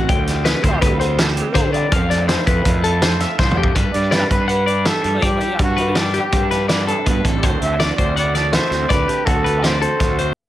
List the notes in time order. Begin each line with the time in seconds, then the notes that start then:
Already playing: G3
0.09 D2 D3 G5, kick, closed hi-hat
0.27 G3, snare, closed hi-hat
0.45 C4 B4, snare, closed hi-hat
0.63 D2 E4 C5, kick, closed hi-hat
0.73 G4
0.82 D2 G3 B4, kick, closed hi-hat
1.00 C4 C5, closed hi-hat
1.18 A4, snare, closed hi-hat
1.27 C5
1.36 G4, closed hi-hat
1.55 D3 C5, kick, snare, closed hi-hat
1.73 G3 D5, closed hi-hat
1.92 F2 F3 F5, kick, closed hi-hat
2.10 A3 D5, snare, closed hi-hat
2.28 E4 C5, snare, closed hi-hat
2.47 F2 F4 B4, kick, closed hi-hat
2.65 F2 A3, kick, closed hi-hat
2.84 E4 A4, closed hi-hat
3.02 A4 C5, snare, closed hi-hat
3.20 F4 E5, snare, closed hi-hat
3.39 C2 F3 C5, kick, snare
3.51 mid tom
3.57 F2 A3 G4
3.63 kick
3.75 G2 B4, kick, closed hi-hat
3.93 G2 G3 D5, closed hi-hat
4.11 G4 B4 D5, snare, closed hi-hat
4.29 G2 C4 B4, kick, closed hi-hat
4.41 D4
4.48 G4 B4 F#5, closed hi-hat
4.66 G4 D5, closed hi-hat
4.85 G4 A4 E5, snare, closed hi-hat
5.04 G2 D4, closed hi-hat
5.22 G2 G4 D5, kick, closed hi-hat
5.40 G3 G4, closed hi-hat
5.59 G2 F#4, kick, closed hi-hat
5.77 G3 B4, closed hi-hat
5.95 D4 G4 D5, snare, closed hi-hat
6.14 D4 G4, closed hi-hat
6.32 G2 C4, kick, closed hi-hat
6.43 D4
6.51 D4 B4, snare, closed hi-hat
6.68 B4 D5, snare, closed hi-hat
6.87 D4 A4, closed hi-hat
7.06 G2 B2 B4, kick, closed hi-hat
7.25 A1 C3 A4, kick, closed hi-hat
7.42 D2 D3 A3 C4 F#4 A4 C5, kick, closed hi-hat
7.61 D2 A3 E5, closed hi-hat
7.80 F#4 D5, snare, closed hi-hat
7.98 D2 C4 C5, kick, closed hi-hat
8.16 E4 D5 F#5, closed hi-hat
8.27 F#4
8.35 A4 D5, snare, closed hi-hat
8.53 F#4 C5 E5, snare, closed hi-hat
8.71 D2 C4, snare, closed hi-hat
8.89 D2 D3 B4 D5, kick, snare, closed hi-hat
9.08 A3 G4, closed hi-hat
9.26 D2 D3 F#4 A4, kick, closed hi-hat
9.44 A3 B4, closed hi-hat
9.62 E4 C5 D5, snare, closed hi-hat
9.74 F#4
9.81 C4 A4 C5, closed hi-hat
10.00 D2 F#4, kick, snare, closed hi-hat
10.19 F#4 C5, closed hi-hat